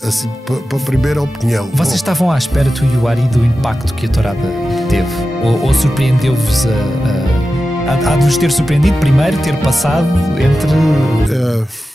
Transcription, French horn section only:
0, 0, Header, 1, 2, 480
1, 0, Start_track
1, 0, Tempo, 525855
1, 862, Time_signature, 6, 3, 24, 8
1, 10283, End_track
2, 0, Start_track
2, 0, Title_t, "French horn section"
2, 0, Program_c, 0, 60
2, 0, Note_on_c, 0, 57, 41
2, 0, Note_on_c, 0, 60, 46
2, 827, Note_off_c, 0, 60, 0
2, 830, Note_off_c, 0, 57, 0
2, 854, Note_on_c, 0, 57, 55
2, 855, Note_on_c, 0, 62, 53
2, 2263, Note_off_c, 0, 57, 0
2, 2263, Note_off_c, 0, 62, 0
2, 2303, Note_on_c, 0, 64, 55
2, 2306, Note_on_c, 0, 55, 53
2, 2750, Note_off_c, 0, 64, 0
2, 2751, Note_off_c, 0, 55, 0
2, 2770, Note_on_c, 0, 59, 63
2, 2999, Note_off_c, 0, 59, 0
2, 3011, Note_on_c, 0, 58, 64
2, 3014, Note_on_c, 0, 61, 44
2, 3465, Note_off_c, 0, 61, 0
2, 3737, Note_off_c, 0, 58, 0
2, 3743, Note_on_c, 0, 65, 106
2, 5176, Note_on_c, 0, 63, 98
2, 5182, Note_off_c, 0, 65, 0
2, 5651, Note_on_c, 0, 62, 83
2, 5659, Note_off_c, 0, 63, 0
2, 5892, Note_on_c, 0, 60, 79
2, 5896, Note_off_c, 0, 62, 0
2, 6617, Note_off_c, 0, 60, 0
2, 6619, Note_on_c, 0, 65, 117
2, 7907, Note_off_c, 0, 65, 0
2, 8062, Note_on_c, 0, 63, 107
2, 8767, Note_off_c, 0, 63, 0
2, 8779, Note_on_c, 0, 58, 88
2, 9020, Note_off_c, 0, 58, 0
2, 9509, Note_on_c, 0, 63, 110
2, 10188, Note_off_c, 0, 63, 0
2, 10214, Note_on_c, 0, 65, 115
2, 10283, Note_off_c, 0, 65, 0
2, 10283, End_track
0, 0, End_of_file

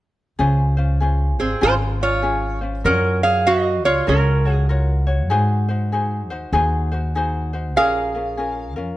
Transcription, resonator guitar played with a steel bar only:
0, 0, Header, 1, 2, 480
1, 0, Start_track
1, 0, Key_signature, -5, "major"
1, 0, Tempo, 614125
1, 306, Time_signature, 4, 2, 24, 8
1, 7006, End_track
2, 0, Start_track
2, 0, Title_t, "Resonator guitar played with a steel bar"
2, 0, Program_c, 0, 25
2, 1091, Note_on_c, 0, 68, 63
2, 1098, Note_on_c, 0, 60, 56
2, 1259, Note_off_c, 0, 60, 0
2, 1273, Note_off_c, 0, 68, 0
2, 1275, Note_on_c, 0, 72, 99
2, 1282, Note_on_c, 0, 65, 75
2, 1355, Note_off_c, 0, 72, 0
2, 1361, Note_off_c, 0, 65, 0
2, 1585, Note_on_c, 0, 73, 82
2, 1589, Note_on_c, 0, 65, 66
2, 2023, Note_off_c, 0, 73, 0
2, 2025, Note_off_c, 0, 65, 0
2, 2232, Note_on_c, 0, 70, 94
2, 2242, Note_on_c, 0, 61, 64
2, 2512, Note_off_c, 0, 61, 0
2, 2527, Note_on_c, 0, 77, 92
2, 2529, Note_off_c, 0, 70, 0
2, 2532, Note_on_c, 0, 68, 76
2, 2695, Note_off_c, 0, 68, 0
2, 2709, Note_on_c, 0, 75, 98
2, 2711, Note_off_c, 0, 77, 0
2, 2715, Note_on_c, 0, 66, 75
2, 2989, Note_off_c, 0, 66, 0
2, 3008, Note_off_c, 0, 75, 0
2, 3011, Note_on_c, 0, 73, 90
2, 3014, Note_on_c, 0, 65, 67
2, 3177, Note_off_c, 0, 65, 0
2, 3193, Note_off_c, 0, 73, 0
2, 3195, Note_on_c, 0, 70, 68
2, 3196, Note_on_c, 0, 61, 60
2, 3539, Note_off_c, 0, 70, 0
2, 3539, Note_on_c, 0, 68, 68
2, 3637, Note_off_c, 0, 68, 0
2, 3639, Note_off_c, 0, 61, 0
2, 6073, Note_on_c, 0, 77, 112
2, 6077, Note_on_c, 0, 68, 76
2, 6820, Note_off_c, 0, 77, 0
2, 6822, Note_off_c, 0, 68, 0
2, 7006, End_track
0, 0, End_of_file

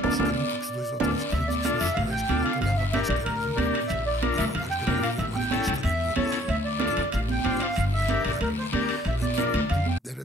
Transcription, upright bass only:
0, 0, Header, 1, 2, 480
1, 0, Start_track
1, 0, Key_signature, -1, "minor"
1, 0, Tempo, 322061
1, 57, Time_signature, 4, 2, 24, 8
1, 14883, End_track
2, 0, Start_track
2, 0, Title_t, "Upright bass"
2, 0, Program_c, 0, 32
2, 59, Note_on_c, 0, 38, 96
2, 236, Note_off_c, 0, 38, 0
2, 283, Note_on_c, 0, 38, 91
2, 467, Note_off_c, 0, 38, 0
2, 1498, Note_on_c, 0, 38, 93
2, 1673, Note_off_c, 0, 38, 0
2, 1968, Note_on_c, 0, 38, 85
2, 2544, Note_off_c, 0, 38, 0
2, 2691, Note_on_c, 0, 41, 87
2, 2786, Note_off_c, 0, 41, 0
2, 2928, Note_on_c, 0, 33, 87
2, 3312, Note_off_c, 0, 33, 0
2, 3412, Note_on_c, 0, 38, 73
2, 3603, Note_off_c, 0, 38, 0
2, 3887, Note_on_c, 0, 31, 77
2, 4463, Note_off_c, 0, 31, 0
2, 4600, Note_on_c, 0, 34, 89
2, 4699, Note_off_c, 0, 34, 0
2, 4858, Note_on_c, 0, 38, 82
2, 5238, Note_off_c, 0, 38, 0
2, 5325, Note_on_c, 0, 38, 80
2, 5518, Note_off_c, 0, 38, 0
2, 5809, Note_on_c, 0, 34, 85
2, 6384, Note_off_c, 0, 34, 0
2, 6535, Note_on_c, 0, 38, 85
2, 6628, Note_off_c, 0, 38, 0
2, 6776, Note_on_c, 0, 41, 81
2, 7157, Note_off_c, 0, 41, 0
2, 7260, Note_on_c, 0, 41, 85
2, 7447, Note_off_c, 0, 41, 0
2, 7723, Note_on_c, 0, 33, 86
2, 8301, Note_off_c, 0, 33, 0
2, 8450, Note_on_c, 0, 37, 87
2, 8546, Note_off_c, 0, 37, 0
2, 8702, Note_on_c, 0, 40, 82
2, 9081, Note_off_c, 0, 40, 0
2, 9192, Note_on_c, 0, 40, 77
2, 9376, Note_off_c, 0, 40, 0
2, 9657, Note_on_c, 0, 38, 88
2, 10231, Note_off_c, 0, 38, 0
2, 10388, Note_on_c, 0, 41, 89
2, 10478, Note_off_c, 0, 41, 0
2, 10634, Note_on_c, 0, 33, 87
2, 11009, Note_off_c, 0, 33, 0
2, 11111, Note_on_c, 0, 33, 85
2, 11296, Note_off_c, 0, 33, 0
2, 11585, Note_on_c, 0, 31, 79
2, 12157, Note_off_c, 0, 31, 0
2, 12297, Note_on_c, 0, 34, 84
2, 12392, Note_off_c, 0, 34, 0
2, 12528, Note_on_c, 0, 38, 84
2, 12915, Note_off_c, 0, 38, 0
2, 13004, Note_on_c, 0, 38, 77
2, 13201, Note_off_c, 0, 38, 0
2, 13494, Note_on_c, 0, 34, 86
2, 14071, Note_off_c, 0, 34, 0
2, 14216, Note_on_c, 0, 38, 91
2, 14312, Note_off_c, 0, 38, 0
2, 14466, Note_on_c, 0, 41, 88
2, 14846, Note_off_c, 0, 41, 0
2, 14883, End_track
0, 0, End_of_file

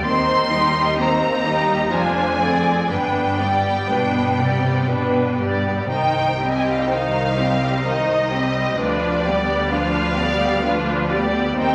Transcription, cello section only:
0, 0, Header, 1, 2, 480
1, 0, Start_track
1, 0, Tempo, 931677
1, 30, Time_signature, 3, 2, 24, 8
1, 991, Tempo, 985222
1, 2431, Tempo, 1006711
1, 3391, Tempo, 940439
1, 5868, End_track
2, 0, Start_track
2, 0, Title_t, "Cello section"
2, 0, Program_c, 0, 48
2, 30, Note_on_c, 0, 39, 59
2, 972, Note_off_c, 0, 39, 0
2, 996, Note_on_c, 0, 41, 53
2, 1460, Note_off_c, 0, 41, 0
2, 1469, Note_on_c, 0, 43, 47
2, 1901, Note_off_c, 0, 43, 0
2, 1953, Note_on_c, 0, 47, 52
2, 2176, Note_off_c, 0, 47, 0
2, 2192, Note_on_c, 0, 48, 47
2, 2431, Note_on_c, 0, 47, 46
2, 2433, Note_off_c, 0, 48, 0
2, 2673, Note_off_c, 0, 47, 0
2, 2674, Note_on_c, 0, 43, 39
2, 2918, Note_off_c, 0, 43, 0
2, 2918, Note_on_c, 0, 36, 47
2, 4341, Note_off_c, 0, 36, 0
2, 4358, Note_on_c, 0, 38, 49
2, 5771, Note_off_c, 0, 38, 0
2, 5786, Note_on_c, 0, 39, 56
2, 5868, Note_off_c, 0, 39, 0
2, 5868, End_track
0, 0, End_of_file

